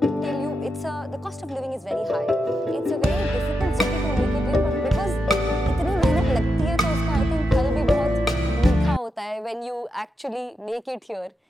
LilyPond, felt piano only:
<<
  \new Staff \with { instrumentName = "Felt piano" } { \time 4/4 \key g \mixolydian \tempo 4 = 80 << { <d' g' a'>2 r4 e''4 | <g' d''>4 <d' b'>4 <g' d''>4 <g' d''>4 | <e' c''>2 <e' c''>8 <f' d''>4 r8 | } \\ { r2 r8 <b' e''>16 <a' d''>16 <g' c''>16 <f' b'>16 <e' a'>16 <d' g'>16~ | <d' g'>16 r2. r8. | r1 | } >> }
  \new Staff \with { instrumentName = "Felt piano" } { \time 4/4 \key g \mixolydian <g,, g,>1 | r4. <g a b>8 r2 | <e a c'>4. r2 <f a d'>8 | }
>>